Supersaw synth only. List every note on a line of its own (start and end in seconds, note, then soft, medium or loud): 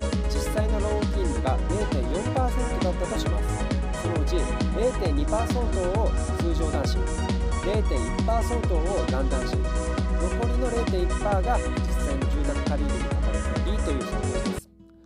0.02 0.10 A#4 medium
0.02 0.10 C#5 medium
0.13 0.21 G#4 medium
0.24 0.32 G#4 medium
0.35 0.43 G#4 medium
0.35 0.43 B4 loud
0.46 0.54 G#4 medium
0.58 0.66 G#4 medium
0.69 1.38 C#4 medium
0.69 1.38 A#4 loud
1.47 1.55 G#4 medium
1.47 1.55 B4 loud
1.58 1.66 D#4 medium
1.69 1.77 D#4 medium
1.81 1.89 G#4 medium
1.81 1.89 B4 medium
1.92 2.00 D#4 medium
2.03 2.11 D#4 medium
2.14 2.22 G#4 medium
2.14 2.22 B4 loud
2.25 2.33 D#4 medium
2.37 2.45 D#4 medium
2.48 3.17 A#4 medium
2.48 3.17 C#5 loud
3.26 3.34 B4 medium
3.26 3.34 D#5 loud
3.37 3.45 G#4 medium
3.48 3.57 G#4 medium
3.60 3.68 B4 medium
3.60 3.68 D#5 loud
3.71 3.79 G#4 medium
3.82 3.90 G#4 medium
3.93 4.01 B4 medium
3.93 4.01 D#5 loud
4.04 4.12 G#4 medium
4.16 4.24 G#4 medium
4.27 4.96 B4 medium
4.27 4.96 D#5 loud
5.05 5.13 F#4 medium
5.05 5.13 D#5 loud
5.17 5.24 D#4 medium
5.28 5.36 D#4 medium
5.39 5.47 F#4 medium
5.39 5.47 D#5 medium
5.50 5.58 D#4 medium
5.61 5.69 D#4 medium
5.72 5.80 F#4 medium
5.72 5.80 D#5 loud
5.84 5.92 D#4 medium
5.95 6.03 D#4 medium
6.06 6.75 F#4 medium
6.06 6.75 D#5 loud
6.84 6.92 D#5 medium
6.84 6.92 F#5 loud
6.96 7.04 A#4 medium
7.07 7.15 A#4 medium
7.18 7.26 F#5 medium
7.18 7.26 A#5 loud
7.29 7.37 A#4 medium
7.40 7.48 A#4 medium
7.51 7.59 A#5 medium
7.51 7.59 C#6 loud
7.63 7.71 A#4 medium
7.74 7.82 A#4 medium
7.85 8.55 A#5 medium
7.85 8.55 C#6 loud
8.64 8.72 B4 medium
8.64 8.72 D#5 loud
8.75 8.83 F#4 medium
8.86 8.94 F#4 medium
8.97 9.05 B4 medium
8.97 9.05 D#5 medium
9.08 9.16 F#4 medium
9.20 9.28 F#4 medium
9.31 9.39 B4 medium
9.31 9.39 D#5 loud
9.42 9.50 F#4 medium
9.53 9.61 F#4 medium
9.64 10.34 B4 medium
9.64 10.34 D#5 loud
10.43 10.51 B4 medium
10.43 10.51 D#5 loud
10.54 10.62 F#4 medium
10.65 10.73 F#4 medium
10.76 10.84 B4 medium
10.76 10.84 D#5 loud
10.87 10.95 F#4 medium
10.99 11.07 F#4 medium
11.10 11.18 B4 medium
11.10 11.18 D#5 medium
11.21 11.29 F#4 medium
11.32 11.40 F#4 medium
11.43 12.13 B4 medium
11.43 12.13 D#5 loud
12.22 12.30 A#4 medium
12.22 12.30 C#5 loud
12.33 12.41 C#4 medium
12.44 12.52 C#4 medium
12.55 12.63 A#4 medium
12.55 12.63 C#5 loud
12.66 12.74 C#4 medium
12.78 12.86 C#4 medium
12.89 12.97 A#4 medium
12.89 12.97 C#5 loud
13.00 13.08 C#4 medium
13.11 13.19 C#4 medium
13.22 13.92 B4 medium
13.22 13.92 D#5 loud
14.01 14.09 F#4 medium
14.01 14.09 D#5 loud
14.12 14.20 F#4 medium
14.23 14.31 F#4 medium
14.34 14.42 A#4 medium
14.34 14.42 C#5 medium
14.46 14.54 F#4 medium